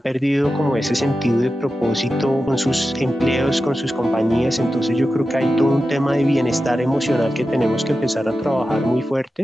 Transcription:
0.44 G2 D3 G3 B3 D4 G4
0.85 G3 B3 D4 G4
0.99 G2 D3 G3 B3 D4 G4
1.26 G3 B3 D4 G4
1.41 G3 B3 D4 G4
1.68 G3 B3 D4 G4
1.82 G3 B3 D4 G4
1.95 G3 B3 D4 G4
2.09 G2 D3 G3 B3 D4 G4
2.23 G3 B3 D4 G4
2.51 G3 B3 D4 G4
2.65 E2 B2 G3 B3 E4 F#4
3.06 G3 B3 E4 F#4
3.20 E2 B2 G3 B3 E4 F#4
3.46 G3 B3 E4 F#4
3.61 G3 B3 E4 F#4
3.88 G3 B3 E4 F#4
4.02 G3 B3 E4 F#4
4.16 G3 B3 E4 F#4
4.29 E2 B2 G3 B3 E4 F#4
4.42 G3 B3 E4 F#4
4.57 A2 E3 B3 C4 E4
5.26 B3 C4 E4
5.40 A2 E3 B3 C4 E4
5.67 E3 B3 C4 E4
5.81 B3 C4 E4
6.08 B3 C4 E4
6.22 E3 B3 C4 E4
6.36 B3 C4 E4
6.50 A2 E3 B3 C4 E4
6.64 B3 C4 E4
6.91 B3 C4 E4
7.06 D3 F#3 A3 D4 E4
7.47 A3 D4 E4
7.60 D3 F#3 A3 D4 E4
7.88 F#3 A3 D4 E4
8.03 A3 D4 E4
8.30 A3 D4 E4
8.42 F#3 A3 D4 E4
8.56 A3 D4 E4
8.69 D3 F#3 A3 D4 E4
8.84 A3 D4 E4

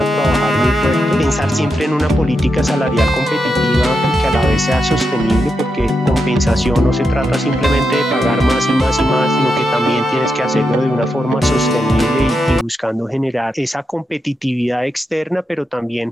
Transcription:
Already playing: D3 G#3 B3 E4
0.06 closed hi-hat
0.25 E2 D3 G#3 B3 E4, kick, closed hi-hat
0.35 G#2, snare, clap, closed hi-hat
0.54 G#2, closed hi-hat
0.64 kick, closed hi-hat
0.83 E2 D3 G#3 B3 D4 E4 G#4, closed hi-hat
0.94 E3, closed hi-hat
1.12 E2 B3 D4 E4 G#4, closed hi-hat
1.22 kick, closed hi-hat
1.42 G2, closed hi-hat
1.52 G#2, snare, closed hi-hat
1.71 E2, snare, closed hi-hat
1.81 snare, closed hi-hat
2.00 E2, snare, closed hi-hat
2.10 D2 D3 F#3 A3 D4 F#4 A4 F#5 D6, kick, closed hi-hat
2.39 muted clean electric guitar stroke, kick, closed hi-hat
2.58 C2 C4, closed hi-hat
2.68 muted clean electric guitar stroke, snare, clap, closed hi-hat
2.87 D2 C4
2.97 D2 D4 C5, kick, open hi-hat
3.16 closed hi-hat
3.26 B4, muted clean electric guitar stroke, closed hi-hat
3.45 D4
3.55 D2 D3 F#3 A3 C4 F#4, closed hi-hat
3.74 D2, kick, closed hi-hat
3.84 A4, snare, clap, closed hi-hat
4.03 D3 C4
4.14 muted clean electric guitar stroke, kick, open hi-hat
4.33 D2 A3 F#4, closed hi-hat
4.42 G1 D3 G3 B3 F#4 B5, kick, closed hi-hat
4.72 muted clean electric guitar stroke, kick, closed hi-hat
4.91 B1 F#3, closed hi-hat
5.01 muted clean electric guitar stroke, snare, clap, closed hi-hat
5.20 A1 F#3
5.30 A1 G3, kick, open hi-hat
5.49 closed hi-hat
5.59 B3, closed hi-hat
5.79 G1
5.88 D3 G3 B3 F#4, muted clean electric guitar stroke, closed hi-hat
6.07 F#1 A3, kick, closed hi-hat
6.17 snare, clap, closed hi-hat
6.36 G3, kick
6.46 F#2, muted clean electric guitar stroke, kick, open hi-hat
6.65 G1 F#3, closed hi-hat
6.75 C2 C3 G3 B3 C4 E4 G4 E5 C6, kick, closed hi-hat
7.05 muted clean electric guitar stroke, kick, closed hi-hat
7.23 B1 B3, closed hi-hat
7.34 muted clean electric guitar stroke, snare, clap, closed hi-hat
7.53 C2 C4
7.63 C2 D4 C5, kick, open hi-hat
7.82 B3 C4 E4 G4, closed hi-hat
7.92 B4, muted clean electric guitar stroke, closed hi-hat
8.11 B3 C4 D4 E4 G4
8.21 C2 C3 G3 B3 C4 D4, closed hi-hat
8.29 E4
8.40 C2 G4, kick, closed hi-hat
8.50 snare, clap, closed hi-hat
8.69 C3 C4
8.79 A4, muted clean electric guitar stroke, kick, open hi-hat
8.99 A1 E4, closed hi-hat
9.08 D3 A3 C4 D4 F#4 C5 F#5 D6
9.38 muted clean electric guitar stroke
9.57 D4
9.67 muted clean electric guitar stroke
9.86 D4
9.96 C4
10.15 A3 C4 D4 F#4
10.25 D4
10.44 A3 C4 D4 F#4
10.54 D3 A3 C4 F#4, muted clean electric guitar stroke
10.74 C4
11.03 A3
11.13 muted clean electric guitar stroke
11.32 A3
11.41 B1 D3 A3 B3 D4 F#4 A4 B4 A5 D6, kick, closed hi-hat, crash, tambourine
11.61 closed hi-hat
11.71 D3 A3 B3 E4, closed hi-hat, tambourine
11.90 B1, kick, closed hi-hat
12.00 A1 D3, snare, clap, closed hi-hat, tambourine
12.19 A1, closed hi-hat
12.29 E3, open hi-hat, tambourine
12.48 A1 B3 D4 F#4 A4, kick, closed hi-hat

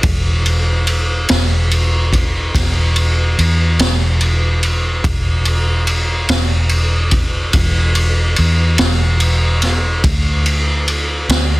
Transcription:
0.03 E1, kick, ride
0.46 ride
0.87 ride
1.29 E1, snare, ride
1.71 ride
2.13 kick, ride
2.55 E1, kick, snare, ride
2.96 ride
3.38 E2, ride
3.79 E1, snare, ride
4.21 ride
4.63 ride
5.04 E1, kick, ride
5.45 ride
5.87 ride
6.29 E1, snare, ride
6.69 ride
7.11 kick, ride
7.53 E1, kick, ride
7.95 ride
8.36 E2, ride
8.78 E1, snare, ride
9.20 ride
9.62 snare, ride
10.04 D2, kick, ride
10.46 ride
10.88 ride
11.29 D2, snare, ride

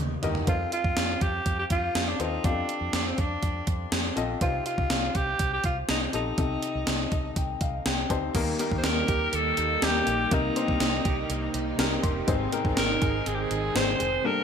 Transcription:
Already playing: D#3 D#4 G4 A#4 D#5
0.00 D#2
0.22 D#2 D#4 G4 A#4 D#5, closed hi-hat, floor tom
0.35 floor tom
0.47 F2 C4 F4 A4 C5, kick, closed hi-hat
0.72 F4, closed hi-hat
0.84 F2, kick
0.97 F2, snare, closed hi-hat
1.21 F2 G4, kick, closed hi-hat
1.46 F2, kick, closed hi-hat
1.59 G4
1.70 F2 F4, kick, closed hi-hat
1.95 F2, snare, closed hi-hat
2.08 D4
2.19 D#2 C4 D#4 F4 A4 C5, closed hi-hat
2.44 F2 C4 D4 F4 G4 F5, kick, closed hi-hat
2.51 A4
2.69 closed hi-hat
2.81 F2
2.93 F2 D4, snare, closed hi-hat
3.07 C4
3.18 F2 D4, kick, closed hi-hat
3.43 F2, kick, closed hi-hat
3.67 F2, kick, closed hi-hat
3.92 F2, snare, closed hi-hat
4.16 A#1 C4 F4 A4 D#5, closed hi-hat
4.41 C2 C3 C4 D#4 F4 G4 C5, kick, closed hi-hat
4.66 F4, closed hi-hat
4.78 C2, kick
4.90 C2, snare, closed hi-hat
5.15 C2 G4, kick, closed hi-hat
5.39 C2, kick, closed hi-hat
5.53 G4
5.64 C2 F4, kick, closed hi-hat
5.89 C2 D#4, snare, closed hi-hat
6.13 A#1 C4 D#4 G4 A4, closed hi-hat
6.38 C2 C3 C4 D#4 G4 A4, kick, closed hi-hat
6.62 closed hi-hat
6.75 C2
6.87 C2, snare, closed hi-hat
7.12 C2 D#5, kick, closed hi-hat
7.36 C2 G5, kick, closed hi-hat
7.61 C2 F5, kick, closed hi-hat
7.85 C2 G5, snare, closed hi-hat
8.09 D2 C4 D#4 G4 C5 A5, kick, closed hi-hat
8.35 D#2 D#3 G3 A#3 D#4 G4 A#4, kick, closed hi-hat, crash
8.59 A#3 D#4 G4 A#4, closed hi-hat
8.72 D#2, kick
8.78 C5
8.84 D#2 D#4 A#4, snare, closed hi-hat
9.08 D#2 G4, kick, closed hi-hat
9.33 D#2 A#3 A4, closed hi-hat
9.57 D#2 D#4, closed hi-hat
9.82 D#2 A#3 D#4 G4 A#4, snare, closed hi-hat
10.07 A#1 G4, closed hi-hat
10.31 C2 C3 A#3 C4 D#4 G4 A#4, kick, closed hi-hat
10.56 A#3 C4 D4 G4 C5, closed hi-hat
10.62 D#4
10.68 C2, kick
10.80 C2 D#4, snare, closed hi-hat
11.05 C2 G4, kick, closed hi-hat
11.30 C2 A#3, closed hi-hat
11.54 C2 D#4, closed hi-hat
11.78 C2 A#3 C4 D#4 G4 A#4 G5, snare, closed hi-hat
12.03 F1 G4 C6, kick, closed hi-hat
12.27 G#1 G#2 D#3 G#3 C4 D#4 G#4 C5, kick, closed hi-hat
12.52 C4 D#4 G#4 A#4, closed hi-hat
12.65 G#1, kick
12.77 G#1 D#4 A#4, snare, closed hi-hat
13.02 G#1 G#4, kick, closed hi-hat
13.26 G#1 C4 G#4, closed hi-hat
13.34 G4
13.41 G#4
13.51 G#1 D#4, closed hi-hat
13.75 G#1 C4 D#4 G#4 C5, snare, closed hi-hat
14.00 F1 G#4, closed hi-hat
14.24 G2 D3 G3 A#3 D4 G4 A4 A#4

